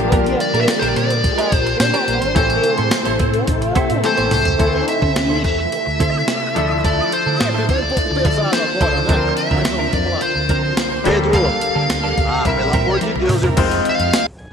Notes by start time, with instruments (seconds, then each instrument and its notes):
Already playing: string machine D3 G3 F4 A#4, grand piano F3 A#3 D4 G4
0.12 fingered electric bass A#1, clean electric guitar A#3 D4 G4 A#4, kick, closed hi-hat
0.26 muted clean electric guitar stroke, closed hi-hat
0.40 lead electric guitar D5, muted clean electric guitar stroke, closed hi-hat
0.54 fingered electric bass A#2, clean electric guitar A#3 D4 G4 A#4, closed hi-hat
0.61 lead electric guitar E5
0.68 lead electric guitar D5, muted clean electric guitar stroke, snare, closed hi-hat, tambourine
0.79 fingered electric bass A#1, clean electric guitar A#3 D4 G4 A#4, lead electric guitar C5, closed hi-hat
0.88 lead electric guitar D5
0.96 fingered electric bass A#2, clean electric guitar A#3 D4 G4 A#4, lead electric guitar D5, closed hi-hat
1.10 muted clean electric guitar stroke, closed hi-hat
1.24 muted clean electric guitar stroke, kick, closed hi-hat
1.38 clean electric guitar A#3 D4 G4 A#4, closed hi-hat
1.52 fingered electric bass A#1, lead electric guitar C5, muted clean electric guitar stroke, kick, closed hi-hat
1.66 muted clean electric guitar stroke, closed hi-hat
1.80 fingered electric bass A#2, lead electric guitar C5, muted clean electric guitar stroke, snare, closed hi-hat, tambourine
1.94 clean electric guitar A#3 D4 G4 A#4, closed hi-hat
2.08 fingered electric bass A#1, clean electric guitar A#3 D4 G4 A#4, closed hi-hat
2.22 fingered electric bass G#1, muted clean electric guitar stroke, closed hi-hat
2.35 fingered electric bass A1, string machine C3 A3 E4 A4, grand piano E3 A3 C4 A4, clean electric guitar C4 E4 A4 C5, lead electric guitar C5, kick, closed hi-hat
2.50 muted clean electric guitar stroke, closed hi-hat
2.64 muted clean electric guitar stroke, closed hi-hat
2.78 fingered electric bass A2, clean electric guitar C4 E4 A4 C5, closed hi-hat
2.91 snare, closed hi-hat, tambourine
3.05 fingered electric bass A1, clean electric guitar C4 E4 A4 C5, closed hi-hat
3.19 fingered electric bass A2, clean electric guitar C4 E4 A4 C5, kick, closed hi-hat
3.33 muted clean electric guitar stroke, closed hi-hat
3.47 fingered electric bass A1, muted clean electric guitar stroke, kick, closed hi-hat
3.62 muted clean electric guitar stroke, closed hi-hat
3.75 clean electric guitar C4 E4 A4 C5, grand piano E5, muted fingered electric bass stroke, kick, closed hi-hat
3.90 fingered electric bass A2, muted clean electric guitar stroke, closed hi-hat
4.04 grand piano E3 A3 C4 A4 A5, lead electric guitar C5, muted clean electric guitar stroke, snare, closed hi-hat
4.17 fingered electric bass A1, clean electric guitar C4 E4 A4 C5, closed hi-hat
4.31 fingered electric bass C2, clean electric guitar C4 E4 A4 C5, lead electric guitar C5, mid tom, open hi-hat
4.45 fingered electric bass C#2, muted clean electric guitar stroke, closed hi-hat, floor tom
4.59 fingered electric bass D2, string machine C3 A3 E4 A4, grand piano E3 A3 C4 A4, clean electric guitar C4 E4 A4 C5, kick, closed hi-hat
4.88 lead electric guitar E5, muted clean electric guitar stroke, closed hi-hat
5.02 fingered electric bass D3, clean electric guitar C4 E4 A4 C5, kick
5.16 fingered electric bass D2, muted clean electric guitar stroke, snare, closed hi-hat
5.30 clean electric guitar C4 E4 A4 C5
5.44 fingered electric bass E2, lead electric guitar E5, muted clean electric guitar stroke, kick, closed hi-hat
5.59 muted clean electric guitar stroke
5.72 muted clean electric guitar stroke, closed hi-hat
5.86 fingered electric bass D2, muted clean electric guitar stroke
6.00 fingered electric bass D3, clean electric guitar C4 E4 A4 C5, kick, closed hi-hat
6.14 muted clean electric guitar stroke
6.28 muted clean electric guitar stroke, snare, closed hi-hat
6.42 muted clean electric guitar stroke
6.55 fingered electric bass D2, string machine D3 F3 A4, grand piano F3 D4 E4 A4, clean electric guitar F3 A3 E4 A4, closed hi-hat
6.70 muted clean electric guitar stroke
6.84 clean electric guitar F3 A3 E4 A4, lead electric guitar D5, kick, closed hi-hat
7.12 lead electric guitar C5, muted clean electric guitar stroke, closed hi-hat
7.26 fingered electric bass D3, clean electric guitar F3 A3 E4 A4
7.40 fingered electric bass A2, snare, closed hi-hat
7.54 clean electric guitar F3 A3 E4 A4
7.69 fingered electric bass D2, lead electric guitar D5, muted clean electric guitar stroke, kick, closed hi-hat
7.82 muted clean electric guitar stroke
7.97 muted clean electric guitar stroke, kick, closed hi-hat
8.11 fingered electric bass D2, muted clean electric guitar stroke
8.25 fingered electric bass D3, clean electric guitar F3 A3 E4 A4, kick, closed hi-hat
8.39 muted clean electric guitar stroke
8.53 lead electric guitar C5, muted clean electric guitar stroke, snare, closed hi-hat
8.67 muted clean electric guitar stroke
8.81 fingered electric bass C#2, grand piano F3 D4 E4 A4, clean electric guitar F3 A3 E4 A4, lead electric guitar C5, kick, closed hi-hat
8.95 muted clean electric guitar stroke
9.08 fingered electric bass D2, grand piano F3 C4 D4 A4, clean electric guitar F3 C4 D4 A#4, string machine C4 F4 A#4, kick, closed hi-hat
9.17 grand piano A#4
9.37 lead electric guitar E5, muted clean electric guitar stroke, closed hi-hat
9.51 fingered electric bass D3, clean electric guitar F3 C4 D4 A#4, kick
9.65 fingered electric bass D2, snare, closed hi-hat
9.79 clean electric guitar F3 C4 D4 A#4
9.93 fingered electric bass F2, lead electric guitar D5, kick, closed hi-hat
10.07 muted clean electric guitar stroke
10.21 lead electric guitar C5, muted clean electric guitar stroke, closed hi-hat
10.35 fingered electric bass D2, muted clean electric guitar stroke
10.49 fingered electric bass D3, clean electric guitar F3 C4 D4 A#4, kick, closed hi-hat
10.63 muted clean electric guitar stroke
10.77 muted clean electric guitar stroke, snare, closed hi-hat
10.92 muted clean electric guitar stroke
11.04 fingered electric bass D2, grand piano G3 A#3 D4 A4, clean electric guitar G3 A#3 D4 A4, string machine A#3 G4 A4, closed hi-hat
11.19 muted clean electric guitar stroke
11.33 clean electric guitar G3 A#3 D4 A4, lead electric guitar F5, kick, closed hi-hat
11.61 muted clean electric guitar stroke, closed hi-hat
11.75 fingered electric bass D3, clean electric guitar G3 A#3 D4 A4
11.90 fingered electric bass D2, muted clean electric guitar stroke, snare, closed hi-hat
12.04 clean electric guitar G3 A#3 D4 A4
12.18 fingered electric bass D2, muted clean electric guitar stroke, kick, closed hi-hat
12.32 muted clean electric guitar stroke
12.45 fingered electric bass C2, string machine E3 C4 A#4, grand piano G3 C4 E4 A#4, lead electric guitar E5, muted clean electric guitar stroke, kick, closed hi-hat
12.60 fingered electric bass A#1, muted clean electric guitar stroke
12.73 fingered electric bass A#2, clean electric guitar G3 C4 E4 A#4, kick, closed hi-hat
12.88 fingered electric bass C2, muted clean electric guitar stroke
13.01 clean electric guitar G3 C4 E4 A#4, muted fingered electric bass stroke, closed hi-hat, high tom
13.16 fingered electric bass C2, muted clean electric guitar stroke, mid tom
13.29 fingered electric bass C3, muted clean electric guitar stroke, mid tom, open hi-hat
13.43 clean electric guitar G3 C4 E4 A#4, floor tom
13.57 fingered electric bass F1, string machine D#3 G#3 C4 F4, grand piano G#3 C4 D#4 F4 C5, kick, closed hi-hat, crash
13.71 closed hi-hat
13.85 closed hi-hat
13.89 lead electric guitar F5
13.99 fingered electric bass F2, closed hi-hat
14.13 snare, closed hi-hat, tambourine